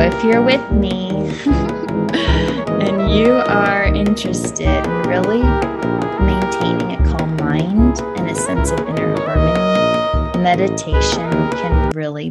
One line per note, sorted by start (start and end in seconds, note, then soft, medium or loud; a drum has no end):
0.00 0.72 G4 medium
0.00 0.72 A#4 loud
0.12 davul high medium
0.30 0.52 A#1 medium
0.30 0.47 G3 medium
0.30 0.48 A#3 medium
0.30 davul high medium
0.52 davul high medium
0.69 0.80 D#2 medium
0.69 0.86 G3 medium
0.69 0.87 A#3 medium
0.69 davul low medium
0.83 davul high soft
0.91 davul high medium
1.02 davul high soft
1.09 1.31 D#2 medium
1.09 1.25 G3 medium
1.09 1.27 A#3 medium
1.09 davul high medium
1.21 davul high soft
1.30 davul high medium
1.41 davul high soft
1.46 1.60 C#2 medium
1.46 1.65 E3 medium
1.46 1.66 G#3 medium
1.46 1.68 E4 medium
1.46 1.69 G#4 medium
1.50 davul low medium
1.67 1.89 G#4 medium
1.67 1.88 B4 medium
1.67 davul high medium
1.87 2.10 G#1 medium
1.87 2.05 E3 soft
1.87 2.09 E4 medium
1.87 2.10 A#4 medium
1.87 davul high medium
1.92 2.07 G#3 medium
2.08 2.16 G#4 soft
2.08 2.16 B4 medium
2.08 davul high medium
2.17 2.25 A#4 medium
2.17 2.26 C#5 medium
2.17 davul high soft
2.25 2.38 C#2 medium
2.25 2.44 E3 medium
2.25 2.28 E4 medium
2.25 2.32 G#4 medium
2.25 2.31 A#4 loud
2.25 2.34 B4 medium
2.25 davul low medium
2.30 2.45 G#3 medium
2.30 2.35 G4 medium
2.30 2.38 A#4 medium
2.36 2.54 G#4 medium
2.36 2.57 B4 medium
2.48 davul high medium
2.54 2.59 A#4 medium
2.54 2.62 C#5 medium
2.63 2.83 G#3 medium
2.63 2.85 G#4 medium
2.63 2.90 D#5 medium
2.67 2.89 G#1 medium
2.67 2.83 E3 medium
2.67 davul high medium
2.83 2.94 A#4 medium
2.83 davul high medium
2.88 2.98 C#5 medium
2.94 3.02 C#5 medium
2.94 3.06 E5 medium
2.98 davul high soft
3.03 3.17 D#2 medium
3.03 3.20 D#3 medium
3.03 3.22 G3 medium
3.03 4.19 A#4 medium
3.03 davul low medium
3.09 4.22 D#5 loud
3.25 davul high medium
3.43 3.68 A#1 loud
3.43 3.60 D#3 medium
3.43 3.60 G3 soft
3.43 davul high medium
3.66 davul high medium
3.77 davul high soft
3.83 3.97 D#2 medium
3.83 4.00 D#3 medium
3.83 3.99 G3 medium
3.83 davul low medium
3.97 davul high soft
4.06 davul high medium
4.16 davul high soft
4.24 4.46 A#1 medium
4.24 4.40 D#3 soft
4.24 4.40 G3 soft
4.24 davul high medium
4.36 davul high soft
4.44 davul high medium
4.56 davul high soft
4.64 4.75 D#2 medium
4.64 4.85 D#4 medium
4.64 4.87 G4 medium
4.64 davul low medium
4.83 5.04 G#4 medium
4.83 5.07 B4 medium
4.83 davul high medium
5.02 5.25 A#1 loud
5.02 5.22 G4 medium
5.02 5.24 A#4 medium
5.02 davul high medium
5.21 5.36 G#4 medium
5.21 5.38 B4 medium
5.21 davul high medium
5.34 5.42 G#4 medium
5.34 5.44 B4 medium
5.34 davul high soft
5.41 5.53 D#2 medium
5.41 5.65 G4 loud
5.41 5.63 A#4 loud
5.41 davul low medium
5.62 5.82 E4 medium
5.62 5.77 G#4 medium
5.62 davul high medium
5.78 6.01 A#4 medium
5.82 6.03 A#1 loud
5.82 6.03 G4 medium
5.82 davul high medium
5.99 6.24 E4 medium
5.99 6.20 G#4 medium
5.99 davul high medium
6.12 davul high soft
6.18 6.32 D#2 medium
6.18 6.98 A#4 loud
6.18 davul low medium
6.22 7.00 G4 medium
6.42 davul high medium
6.60 6.82 A#1 loud
6.60 davul high medium
6.80 davul high medium
6.91 davul high soft
6.99 7.11 D#2 medium
6.99 davul low loud
7.10 davul high soft
7.19 davul high medium
7.29 davul high soft
7.38 7.61 D#2 medium
7.38 davul high medium
7.50 davul high soft
7.59 davul high medium
7.70 davul high soft
7.77 7.89 C#2 medium
7.77 7.98 E4 medium
7.77 7.99 G#4 medium
7.77 davul low medium
7.97 8.19 G#4 medium
7.97 8.19 B4 medium
7.97 davul high medium
8.17 8.39 G#1 medium
8.17 8.37 E4 medium
8.17 8.36 A#4 medium
8.17 davul high medium
8.35 8.49 G#4 medium
8.35 8.48 B4 medium
8.35 davul high medium
8.46 8.56 A#4 medium
8.46 8.55 C#5 medium
8.46 davul high soft
8.55 8.67 C#2 medium
8.55 8.67 E4 medium
8.55 8.66 A#4 medium
8.55 davul low medium
8.67 8.86 G#4 medium
8.67 8.84 B4 medium
8.78 davul high medium
8.85 8.97 A#4 medium
8.85 8.94 C#5 medium
8.92 9.17 G#1 loud
8.92 9.16 G#4 medium
8.92 9.17 D#5 medium
8.97 davul high medium
9.14 9.29 A#4 medium
9.14 9.28 C#5 loud
9.14 davul high medium
9.26 9.36 C#5 medium
9.26 9.37 E5 medium
9.26 davul high soft
9.34 9.46 D#2 loud
9.34 10.53 A#4 medium
9.34 10.53 D#5 loud
9.34 davul low medium
9.56 davul high medium
9.75 9.97 A#1 medium
9.75 davul high medium
9.94 davul high medium
10.05 davul high soft
10.13 10.25 D#2 medium
10.13 davul low medium
10.25 davul high soft
10.34 davul high medium
10.45 davul high soft
10.52 10.74 A1 loud
10.52 davul high medium
10.83 davul high soft
10.92 11.14 G#1 medium
10.92 11.15 G#4 medium
10.92 11.14 B4 loud
10.92 davul low medium
11.04 davul high soft
11.12 11.21 G4 medium
11.12 11.18 A#4 medium
11.12 davul high medium
11.17 11.30 E4 medium
11.17 11.27 G#4 medium
11.26 11.54 G4 medium
11.26 11.53 A#4 medium
11.31 11.42 D#2 loud
11.31 davul high medium
11.52 11.73 G#4 medium
11.52 11.71 B4 medium
11.52 davul high medium
11.64 davul high soft
11.70 11.92 D#2 medium
11.70 11.92 G4 medium
11.70 11.91 A#4 loud
11.70 davul low loud
11.84 davul high soft